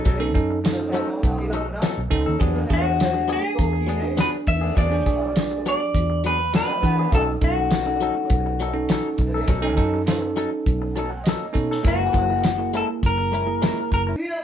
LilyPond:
<<
  \new Staff \with { instrumentName = "Clean electric guitar" } { \time 4/4 \key b \mixolydian \tempo 4 = 102 r1 | r8 fis'4 gis'4. b'8 e''8 | d''4. d''4 b'8 b'4 | a'8 fis'2. r8 |
r1 | fis'4. a'8 ais'4. ais'8 | }
  \new Staff \with { instrumentName = "Tine electric piano" } { \time 4/4 \key b \mixolydian r16 <cis' dis' a'>16 <cis' dis' a'>8 <cis' dis' a'>4. r4 <cis' dis' a'>8 | <d' fis' gis'>8 <d' fis' gis'>8 r16 <d' fis' gis'>4~ <d' fis' gis'>16 r16 <d' fis' gis'>4~ <d' fis' gis'>16 | r16 <d' fis' gis'>16 <d' fis' gis'>8 <d' fis' gis'>4. r4 <d' fis' gis'>8 | <cis' dis' a'>8 <cis' dis' a'>8 r16 <cis' dis' a'>4~ <cis' dis' a'>16 r16 <cis' dis' a'>4~ <cis' dis' a'>16 |
r16 <cis' dis' a'>16 <cis' dis' a'>8 <cis' dis' a'>4. a''16 fis''16 dis''8 <cis' dis' a' cis''>8 | <ais e' gis'>8 <ais e' gis'>8 r16 <ais e' gis'>4~ <ais e' gis'>16 r16 <ais e' gis'>4~ <ais e' gis'>16 | }
  \new Staff \with { instrumentName = "Clean electric guitar" } { \time 4/4 \key b \mixolydian <fis cis' dis' a'>16 r4 r16 <fis cis' dis' a'>16 r8. <fis cis' dis' a'>16 r16 <fis cis' dis' a'>16 r8 <cis' dis' a'>16 | <fis b d' gis'>16 r4 r16 <fis b d' gis'>16 r8. <fis b d' gis'>16 r16 <fis b d' gis'>16 r8 <b d' gis'>16 | <fis b d' gis'>16 r4 r16 <fis b d' gis'>16 r8. <fis b d' gis'>16 r16 <fis b d' gis'>16 r8 <b d' gis'>16 | <fis cis' dis' a'>16 r4 r16 <fis cis' dis' a'>16 r8. <fis cis' dis' a'>16 r16 <fis cis' dis' a'>16 r8 <cis' dis' a'>16 |
<fis cis' dis' a'>16 r4 r16 <fis cis' dis' a'>16 r8. <fis cis' dis' a'>16 r16 <fis cis' dis' a'>16 r8 <cis' dis' a'>16 | <gis cis' e' ais'>16 r4 r16 <gis cis' e' ais'>16 r8. <gis cis' e' ais'>16 r16 <gis cis' e' ais'>16 r8 <cis' e' ais'>16 | }
  \new Staff \with { instrumentName = "Fingered electric bass" } { \clef bass \time 4/4 \key b \mixolydian b,,8 fis,4. b,,4~ b,,16 b,,16 cis,16 dis,16 | e,8 e,4. e,4. e,8 | e,8 b,,4. e,4. e8 | b,,8 b,,4. b,,4. b,,8 |
b,,8 fis,4. b,,4. b,8 | fis,,8 fis,,4. fis,,4. fis,,8 | }
  \new DrumStaff \with { instrumentName = "Drums" } \drummode { \time 4/4 <hh bd>8 <hh bd>8 <hh sn tamb>8 hh8 <hh bd>8 hh8 <hh sn tamb>8 <hh bd>8 | <hh bd>8 <hh bd>8 <hh sn tamb>8 hh8 <hh bd>8 hh8 <hh sn tamb>8 <hh bd>8 | <hh bd>8 <hh bd>8 <hh sn tamb>8 hh8 <hh bd>8 hh8 <hh sn tamb>8 <hh bd>8 | <hh bd>8 <hh bd>8 <hh sn tamb>8 hh8 <hh bd>8 hh8 <hh sn tamb>8 <hh bd>8 |
<hh bd>8 <hh bd>8 <hh sn tamb>8 hh8 <hh bd>8 hh8 <hh sn tamb>8 <hh bd>8 | <hh bd>8 <hh bd>8 <hh sn tamb>8 hh8 <hh bd>8 hh8 <hh sn tamb>8 <hh bd>8 | }
>>